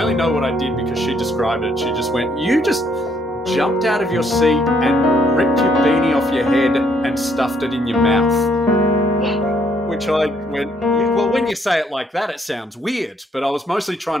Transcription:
<<
  \new Staff \with { instrumentName = "Grand piano" } { \time 5/4 \key ees \minor \tempo 4 = 81 << { c''16 bes'16 ges'16 bes,16 bes'16 c''16 bes'16 ges'16 bes'16 c''16 bes'16 ges'16 bes'16 c''16 bes'16 ges'16 c''16 bes'16 ges'16 bes,16 | r1 r4 | r1 r4 | } \\ { ees,4 ges4 ees'2. | ees,4 ges'4 <ees'' f''>2. | ees,4 ges'4 <des'' f''>2. | } >> }
  \new Staff \with { instrumentName = "Grand piano" } { \time 5/4 \key ees \minor r1 ges4 | bes8 ces'16 des'16 ees'8 des'16 ces'16 des'4 des'2 | bes4 aes2~ aes8 r8 bes4 | }
>>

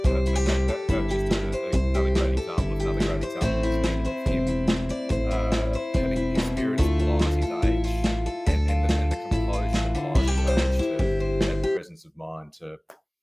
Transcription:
<<
  \new Staff \with { instrumentName = "Steel-string acoustic guitar" } { \time 4/4 \key c \major \tempo 4 = 142 << { c''8 e'16 g'8. a'8 e'8 g'4 c''8 | c''8 g'4 a'8 e'8 g'4 c''8 | <a c' e' c''>8 e'4 c''8 c'8 e'4 d''8 | c''8 e'4 c''8 c'8 e'4. |
<a e' f' a'>8 f'4 a'8 e'8 f'4 a'8 | a'8 f'4 a'8 e'8 f'4. | e'16 g'16 a'16 c''8. e'8 g'8 c''4 g'8 | } \\ { c4 g4 c4 g4 | c4 g4 c4 g4 | a,4 a4 e4 a4 | a,4 a4 e4 b,8 c8 |
d4 a4 a,4 a4 | d4 a4 a,4 e8 d8 | c4 g4 c4 g4 | } >> }
  \new Staff \with { instrumentName = "Analog synth bass" } { \clef bass \time 4/4 \key c \major c,2 g,,2 | c,2 g,,2 | a,,2 e,,2 | a,,2 e,,2 |
d,2 a,,2 | d,2 a,,2 | c,2 g,,2 | }
  \new DrumStaff \with { instrumentName = "Drums" } \drummode { \time 4/4 <hh bd>8 hh8 <hh sn>8 hh8 <hh bd>8 hh8 <hh sn>8 hh8 | <hh bd>8 hh8 <hh sn>8 hh8 <hh bd>8 hh8 <hh sn>8 hh8 | <hh bd>8 hh8 <hh sn>8 hh8 <hh bd>8 hh8 <hh sn>8 hh8 | <hh bd>8 hh8 <hh sn>8 hh8 <hh bd>8 hh8 <hh sn>8 hh8 |
<hh bd>8 hh8 <hh sn>8 hh8 <hh bd>8 hh8 <hh sn>8 hh8 | <hh bd>8 hh8 <hh sn>8 hh8 <hh bd>8 hh8 <hh sn>8 hh8 | <cymc bd>4 <hho sn>4 <hho bd>4 <hho sn>4 | }
>>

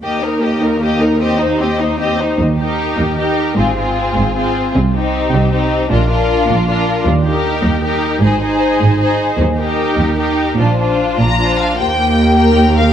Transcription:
<<
  \new Staff \with { instrumentName = "Violin section" } { \time 6/8 \key ees \major \tempo 4. = 102 << { r2. | r2. | r2. | r2. |
r2. | r2. | r2. | r2. |
r2. | r4. bes''4 f''8 | g''4. g''4 f''8 | } \\ { ees''8 bes'8 ees''8 bes'8 ees''8 bes'8 | ees''8 c''8 ees''8 c''8 ees''8 c''8 | r8 bes'4. bes'4 | aes'8 aes'4. aes'4 |
r8 g'4. g'4 | bes'8 bes'4. bes'4 | r8 bes'4. bes'4 | c''8 c''4. c''4 |
r8 bes'4. bes'4 | c''8 c''4 r8 c''4 | r2. | } >> }
  \new Staff \with { instrumentName = "Violin section" } { \time 6/8 \key ees \major g'8 bes'8 g'8 bes'8 g'8 bes'8 | g'8 ees'8 g'8 ees'8 g'8 ees'8 | r8 g'4. g'4 | f'8 f'4. f'4 |
r8 ees'4. ees'4 | f'8 f'4. f'4 | r8 g'4. g'4 | aes'8 aes'4. aes'4 |
r8 g'4. g'4 | f'8 f'4. f'4 | r4. bes'4. | }
  \new Staff \with { instrumentName = "Viola section" } { \time 6/8 \key ees \major bes8 ees'8 bes8 ees'8 bes8 ees'8 | c'8 ees'8 c'8 ees'8 c'8 ees'8 | r8 ees'4. ees'4 | c'8 c'4. c'4 |
r8 c'4. c'4 | d'8 d'4. d'4 | r8 ees'4. ees'4 | ees'8 ees'4. ees'4 |
r8 ees'4. ees'4 | d'8 d'4. d'4 | <bes g'>2. | }
  \new Staff \with { instrumentName = "Cello section" } { \clef bass \time 6/8 \key ees \major ees,2.~ | ees,2~ ees,8 r8 | ees,4. ees,4. | aes,4. aes,4. |
c4. c4. | bes,4. bes,4. | ees,4. ees,4. | aes,4. aes,4. |
ees,4. ees,4. | bes,4. bes,4. | ees,2. | }
  \new Staff \with { instrumentName = "Double bass section" } { \clef bass \time 6/8 \key ees \major r2. | r2. | ees,4. ees,4. | aes,,4. aes,,4. |
c,4. c,4. | bes,,4. bes,,4. | ees,4. ees,4. | aes,,4. aes,,4. |
ees,4. ees,4. | bes,,4. bes,,4. | ees,2. | }
>>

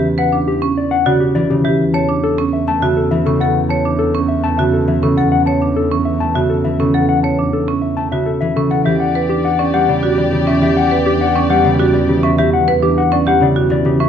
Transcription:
<<
  \new Staff \with { instrumentName = "Clean electric guitar" } { \time 3/4 \key e \dorian \tempo 4 = 102 r16 fis''16 r16 g'16 r16 d''16 fis''16 d''16 g'16 d''16 g'16 e''16 | r16 a''16 r16 a'16 r16 e''16 a''16 e''16 a'16 e''16 a'16 fis''16 | r16 a''16 r16 a'16 r16 e''16 a''16 e''16 a'16 e''16 a'16 fis''16 | fis''16 a''16 r16 a'16 r16 e''16 a''16 e''16 a'16 e''16 a'16 fis''16 |
fis''16 a''16 r16 a'16 r16 e''16 a''16 e''16 a'16 e''16 a'16 fis''16 | e''16 fis''16 r16 g'16 fis''16 d''16 fis''16 d''16 g'16 d''16 g'16 e''16 | e''16 fis''16 r16 g'16 fis''16 d''16 fis''16 d''16 g'16 d''16 g'16 e''16 | e''16 fis''16 r16 g'16 fis''16 d''16 fis''16 d''16 g'16 d''16 g'16 e''16 | }
  \new Staff \with { instrumentName = "String section" } { \time 3/4 \key e \dorian r2. | r2. | r2. | r2. |
r2. | <g' d''>2.~ | <g' d''>2~ <g' d''>8. r16 | r2. | }
  \new Staff \with { instrumentName = "Marimba" } { \time 3/4 \key e \dorian r16 b'16 d'16 r16 cis'16 r8 fis'16 r8. g'16 | r16 cis''16 d'16 r16 cis'16 r8 fis'16 r8 cis'16 a'16 | r16 cis''16 d'16 r16 cis'16 r8 fis'16 r8 cis'16 a'16 | r16 cis''16 d'16 r16 cis'16 r8 fis'16 r8 cis'16 a'16 |
r16 cis''16 d'16 r16 cis'16 r8 fis'16 r8 cis'16 a'16 | g'16 r16 b'16 d'16 r16 cis'16 g'16 r16 fis'16 r8 cis'16 | g'16 r16 b'16 d'16 r16 cis'16 g'16 r16 fis'16 r8 cis'16 | g'16 r16 b'16 d'16 r16 cis'16 g'16 r16 fis'16 r8 cis'16 | }
  \new Staff \with { instrumentName = "Harp" } { \clef bass \time 3/4 \key e \dorian <cis e>4.~ <cis e>16 cis8 e16 cis8 | r4. a16 cis8 e16 cis8~ | cis4. a16 cis8 e16 cis8~ | cis4. a16 cis8 e16 cis8~ |
cis4. a16 cis8 e16 cis8 | e4. g16 cis8 e16 cis8 | e4. g16 cis8 e16 cis8 | e4. g16 cis8 e16 cis8 | }
  \new Staff \with { instrumentName = "Double bass" } { \clef bass \time 3/4 \key e \dorian e,2. | e,2.~ | e,2.~ | e,2.~ |
e,2. | e,2.~ | e,2.~ | e,2. | }
>>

